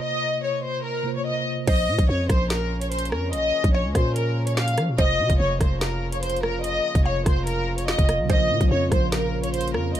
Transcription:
Already playing: tine electric piano C3 A#3 F4 C5
0.02 violin section D#5
0.43 violin section C#5
0.64 violin section C5
0.85 violin section A#4
1.03 tine electric piano C3 A#3 F4
1.08 tine electric piano C5
1.16 violin section C#5
1.26 violin section D#5
1.67 808-style bass A#1, french horn section C#3 F3 A#3 C#4, synth pluck C5, violin section D#5, kick, closed hi-hat, crash
1.88 808-style bass A#2
1.99 808-style bass A#1, kick, closed hi-hat
2.09 808-style bass F2, violin section C#5
2.29 808-style bass A#1, violin section C5, kick, cross-stick, closed hi-hat
2.50 violin section A#4, snare, closed hi-hat
2.81 violin section C#5, closed hi-hat
2.92 violin section C5, closed hi-hat
2.99 closed hi-hat
3.05 closed hi-hat
3.12 808-style bass F2, violin section A#4, cross-stick
3.33 808-style bass A#1, violin section D#5, closed hi-hat
3.64 808-style bass A#1, kick, closed hi-hat
3.74 violin section C#5, synth pluck C#5
3.85 808-style bass C#2
3.95 808-style bass A#2, violin section C5, kick, cross-stick, closed hi-hat
4.16 violin section A#4, closed hi-hat
4.47 violin section C#5, closed hi-hat
4.57 violin section F5, snare
4.68 closed hi-hat
4.78 808-style bass F3, cross-stick, closed hi-hat
4.88 808-style bass A#2
4.98 808-style bass F1, french horn section F4, synth pluck C5, violin section D#5, kick, closed hi-hat
5.19 808-style bass C3
5.30 808-style bass F1, kick, closed hi-hat
5.40 808-style bass F1, violin section C#5
5.61 808-style bass F1, violin section C5, kick, cross-stick, closed hi-hat
5.81 violin section A#4, snare, closed hi-hat
6.12 violin section C#5, closed hi-hat
6.23 violin section C5, closed hi-hat
6.30 closed hi-hat
6.36 closed hi-hat
6.43 violin section A#4, cross-stick
6.64 violin section D#5, closed hi-hat
6.95 808-style bass F1, kick, closed hi-hat
7.05 violin section C#5, synth pluck F5
7.26 808-style bass F1, violin section C5, kick, cross-stick, closed hi-hat
7.47 violin section A#4, closed hi-hat
7.78 violin section C#5, closed hi-hat
7.88 violin section D#5, snare
7.98 808-style bass F1, kick, closed hi-hat
8.09 cross-stick, closed hi-hat
8.19 808-style bass C2
8.25 tine electric piano C#3 A#3
8.29 808-style bass A#1, french horn section C#3 C#4, tine electric piano F4, synth pluck C5, violin section D#5, kick, closed hi-hat
8.34 tine electric piano A#4
8.50 808-style bass A#2
8.61 808-style bass A#1, kick, closed hi-hat
8.71 808-style bass F2, violin section C#5
8.92 808-style bass A#1, violin section C5, kick, cross-stick, closed hi-hat
9.12 violin section A#4, snare, closed hi-hat
9.43 violin section C#5, closed hi-hat
9.54 violin section C5, closed hi-hat
9.61 closed hi-hat
9.68 closed hi-hat
9.74 808-style bass F2, violin section A#4, cross-stick
9.95 808-style bass A#1, violin section D#5, closed hi-hat

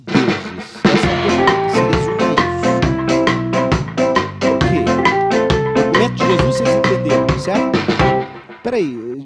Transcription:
0.14 snare
0.28 snare
0.85 snare
0.94 snare
1.03 fingered electric bass F1, clean electric guitar F4, kick, crash
1.28 hollow-body jazz guitar A3 C4 F4, upright piano C4 F4 A4 C5, closed hi-hat
1.38 clean electric guitar G4
1.47 fingered electric bass A1, cross-stick, closed hi-hat
1.73 fingered electric bass B1, hollow-body jazz guitar A3 C4 F4, upright piano C4 F4 A4 C5, clean electric guitar A4, closed hi-hat
1.93 fingered electric bass A1, kick, closed hi-hat
2.18 hollow-body jazz guitar A3 C4 F4, upright piano C4 F4 A4 C5, closed hi-hat
2.37 fingered electric bass F1, clean electric guitar F4, cross-stick, closed hi-hat
2.63 fingered electric bass B1, hollow-body jazz guitar A3 C4 F4, upright piano C4 F4 A4 C5, closed hi-hat
2.82 fingered electric bass C2, clean electric guitar E4, kick, closed hi-hat
3.08 hollow-body jazz guitar G3 C4 E4, upright piano C4 E4 G4 C5, closed hi-hat
3.27 fingered electric bass B1, cross-stick, closed hi-hat
3.52 hollow-body jazz guitar G3 C4 E4, upright piano C4 E4 G4 C5, closed hi-hat
3.72 fingered electric bass A1, kick, closed hi-hat
3.97 hollow-body jazz guitar G3 C4 E4, upright piano C4 E4 G4 C5, closed hi-hat
4.15 fingered electric bass G1, cross-stick, closed hi-hat
4.41 hollow-body jazz guitar G3 C4 E4, upright piano C4 E4 G4 C5, closed hi-hat
4.61 fingered electric bass F1, clean electric guitar F4, kick, closed hi-hat
4.86 hollow-body jazz guitar A3 C4 F4, upright piano C4 F4 A4 C5, closed hi-hat
4.98 clean electric guitar G4
5.03 fingered electric bass A1, clean electric guitar F4, cross-stick, closed hi-hat
5.12 clean electric guitar G4
5.30 hollow-body jazz guitar A3 C4 F4, upright piano C4 F4 A4 C5, clean electric guitar A4, closed hi-hat
5.50 fingered electric bass C2, clean electric guitar A4, kick, closed hi-hat
5.75 hollow-body jazz guitar A3 C4 F4, upright piano C4 F4 A4 C5, closed hi-hat
5.94 fingered electric bass B1, clean electric guitar B4, cross-stick, closed hi-hat
6.19 fingered electric bass B1, hollow-body jazz guitar A3 C4 F4, upright piano C4 F4 A4 C5, clean electric guitar C5, open hi-hat
6.30 cross-stick
6.39 fingered electric bass C2, kick, closed hi-hat
6.64 hollow-body jazz guitar G3 C4 E4, upright piano C4 E4 G4 C5, closed hi-hat
6.84 fingered electric bass B1, cross-stick, closed hi-hat
7.09 hollow-body jazz guitar G3 C4 E4, upright piano C4 E4 G4 C5, closed hi-hat
7.29 fingered electric bass A1, kick, closed hi-hat
7.54 hollow-body jazz guitar G3 C4 E4, upright piano C4 E4 G4 C5, closed hi-hat
7.74 fingered electric bass G1, snare
7.88 snare
7.99 fingered electric bass C2, hollow-body jazz guitar G3 C4 E4, upright piano C4 E4 G4 C5, clean electric guitar G4, kick, crash

